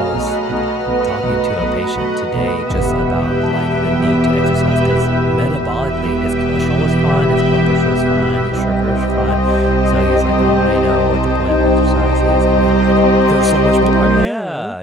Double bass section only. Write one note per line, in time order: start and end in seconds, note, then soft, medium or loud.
0.14 0.22 B1 soft
0.50 0.58 B1 soft
0.87 0.95 B1 soft
1.23 1.31 B1 soft
1.60 1.68 B1 soft
1.96 2.04 B1 soft
2.34 2.42 B1 soft
2.71 5.59 E1 soft
5.64 8.52 E1 soft
8.56 11.45 C2 soft
11.49 14.25 C2 soft